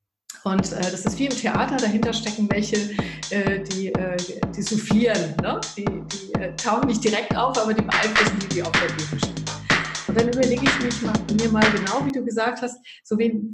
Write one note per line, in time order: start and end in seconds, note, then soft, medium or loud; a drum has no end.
0.59 kick loud
0.83 open hi-hat medium
1.07 kick medium
1.31 open hi-hat medium
1.55 kick loud
1.79 open hi-hat loud
2.03 kick loud
2.27 open hi-hat medium
2.51 kick loud
2.75 open hi-hat loud
2.99 kick loud
3.23 open hi-hat medium
3.47 kick loud
3.71 open hi-hat loud
3.95 kick loud
4.19 open hi-hat medium
4.43 kick loud
4.67 open hi-hat loud
4.91 kick loud
5.15 open hi-hat medium
5.39 kick loud
5.63 open hi-hat loud
5.87 kick loud
6.11 open hi-hat medium
6.35 kick loud
6.59 open hi-hat loud
6.83 kick loud
7.07 open hi-hat loud
7.31 kick loud
7.55 open hi-hat loud
7.79 kick loud
7.93 clap medium
8.03 open hi-hat medium
8.17 clap medium
8.27 kick loud
8.27 closed hi-hat medium
8.41 closed hi-hat medium
8.51 8.83 G#1 loud
8.51 closed hi-hat medium
8.51 open hi-hat loud
8.64 closed hi-hat soft
8.74 kick loud
8.74 snare loud
8.74 clap loud
8.74 closed hi-hat medium
8.89 9.06 G#1 medium
8.89 closed hi-hat medium
8.98 closed hi-hat medium
8.98 open hi-hat loud
9.13 9.20 F#1 medium
9.23 kick loud
9.23 closed hi-hat medium
9.37 9.67 G#1 medium
9.37 closed hi-hat medium
9.37 closed hi-hat soft
9.46 snare soft
9.46 closed hi-hat medium
9.46 open hi-hat loud
9.71 9.81 G#1 medium
9.71 kick loud
9.71 snare loud
9.71 clap loud
9.71 closed hi-hat medium
9.85 closed hi-hat soft
9.94 closed hi-hat medium
9.94 open hi-hat loud
10.09 10.39 C#2 medium
10.18 kick loud
10.18 closed hi-hat medium
10.33 closed hi-hat medium
10.43 10.75 C#2 medium
10.43 closed hi-hat medium
10.43 open hi-hat loud
10.56 snare soft
10.56 closed hi-hat soft
10.67 kick loud
10.67 snare loud
10.67 clap loud
10.67 closed hi-hat medium
10.81 10.98 C#2 medium
10.81 closed hi-hat medium
10.90 closed hi-hat medium
10.90 open hi-hat loud
11.04 11.12 B1 medium
11.04 snare soft
11.15 kick loud
11.15 closed hi-hat medium
11.29 11.59 D#2 medium
11.29 closed hi-hat soft
11.39 snare soft
11.39 closed hi-hat medium
11.39 open hi-hat loud
11.63 11.73 D#2 medium
11.63 kick loud
11.63 snare loud
11.63 clap loud
11.63 closed hi-hat medium
11.77 closed hi-hat soft
11.87 closed hi-hat medium
11.87 open hi-hat loud
12.01 12.10 G#1 medium